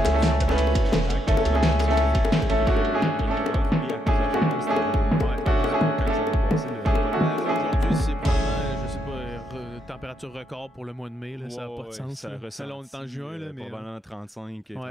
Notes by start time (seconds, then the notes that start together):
Already playing: A3 C#4 E4 G#4 A4
0.05 C#2, snare, closed hi-hat, ride, high bongo
0.14 A3 C#4 E4 A4
0.22 snare, closed hi-hat, ride, high bongo
0.40 kick, closed hi-hat, ride
0.48 A3 C#4 E4 B4, snare, high bongo
0.58 closed hi-hat, ride
0.67 high bongo
0.75 kick, closed hi-hat, ride
0.84 snare
0.92 E1, snare, closed hi-hat, ride, high bongo
1.02 snare
1.10 F#1, closed hi-hat, ride, high bongo
1.27 F#1 A3 C#4 E4 A4, kick, closed hi-hat, ride
1.37 high bongo
1.45 C#2, closed hi-hat, ride
1.54 A3 C#4 E4 G#4, high bongo
1.63 snare, closed hi-hat, ride
1.72 ride
1.79 closed hi-hat, ride, high bongo
1.88 A3 C#4 E4 A4, snare
1.97 closed hi-hat, ride, high bongo
2.15 kick, closed hi-hat, ride
2.24 ride, high bongo
2.32 snare, closed hi-hat, ride
2.42 kick, ride, high bongo
2.49 A1 A3 C#4 E4 A4, closed hi-hat, ride
2.67 A3 C#4 D4 F#4, kick, closed hi-hat
2.77 high bongo
2.85 closed hi-hat
2.93 A3 C#4 D4 G#4
3.02 snare, closed hi-hat, high bongo
3.19 kick, closed hi-hat, high bongo
3.27 A3 C#4 D4 A4
3.37 closed hi-hat
3.46 high bongo
3.54 kick, closed hi-hat
3.65 high bongo
3.72 snare, closed hi-hat
3.89 closed hi-hat, high bongo
4.06 A3 C#4 D4 G#4, kick, closed hi-hat, high bongo
4.24 closed hi-hat
4.33 A3 C#4 D4 F#4, high bongo
4.42 snare, closed hi-hat
4.51 high bongo
4.59 closed hi-hat
4.67 A3 C#4 D4 G#4
4.76 closed hi-hat, high bongo
4.94 kick, closed hi-hat, high bongo
5.12 snare, closed hi-hat
5.20 kick, high bongo
5.29 closed hi-hat
5.38 high bongo
5.46 A3 C#4 D4 F#4, kick, closed hi-hat
5.64 closed hi-hat, high bongo
5.72 A3 C#4 D4 G#4
5.81 snare, closed hi-hat, high bongo
5.99 kick, closed hi-hat
6.06 A3 C#4 D4 A4, high bongo
6.16 closed hi-hat
6.27 high bongo
6.33 kick, closed hi-hat
6.51 snare, closed hi-hat, high bongo
6.68 closed hi-hat, high bongo
6.85 A3 C#4 D4 G#4, kick
6.95 high bongo
7.12 A3 C#4 D4 F#4, high bongo
7.21 snare
7.38 high bongo
7.46 A3 C#4 D4 G#4
7.56 high bongo
7.73 kick
7.83 high bongo
7.90 snare
8.00 kick, high bongo
8.23 A3 C#4 E4, kick, crash, impact
8.28 G#4